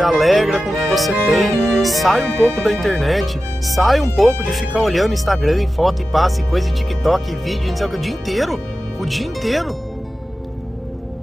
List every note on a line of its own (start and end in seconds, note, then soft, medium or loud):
0.00 0.26 D#3 medium
0.11 0.31 C5 loud
0.11 0.21 D#5 medium
0.11 0.20 G#5 medium
0.30 0.66 D#3 medium
0.30 0.52 G4 loud
0.30 0.41 D#5 medium
0.30 0.39 G#5 medium
0.51 0.72 G#4 loud
0.51 0.61 D#5 medium
0.51 0.60 G#5 medium
0.71 1.12 D#3 medium
0.71 0.90 A#4 loud
0.71 1.09 D#5 medium
0.71 1.12 G5 medium
0.90 0.98 D5 loud
1.11 1.53 G#3 medium
1.11 1.33 C5 loud
1.11 1.55 D#5 medium
1.11 1.35 G#5 medium
1.31 1.44 A#4 loud
1.31 1.54 G5 medium
1.43 1.52 G#4 medium
1.52 1.92 A#3 medium
1.52 1.86 G4 loud
1.52 1.96 D5 medium
1.52 1.93 F5 medium
1.84 1.93 F4 medium
1.93 2.30 D#3 medium
1.93 2.76 D#4 medium
1.93 2.99 D#5 medium
1.93 2.97 G5 medium
2.36 2.44 D#3 medium
2.57 2.65 G3 medium
2.78 2.86 F3 medium
2.99 3.07 D#3 medium
3.19 3.55 D#3 soft
3.19 3.39 G4 soft
3.19 3.39 C#5 soft
3.19 3.28 D#5 medium
3.41 3.62 G5 medium
3.62 3.85 G5 medium
3.84 4.05 D#5 medium
4.03 4.23 F5 medium
4.24 4.46 G5 medium
4.44 4.81 D#3 soft
4.44 4.64 G#4 soft
4.44 4.66 C5 soft
4.44 4.89 G#5 medium
4.88 5.56 D#5 medium
5.79 9.35 D#3 soft
5.79 9.35 G4 soft
5.79 9.35 A#4 soft
5.79 9.35 D#5 soft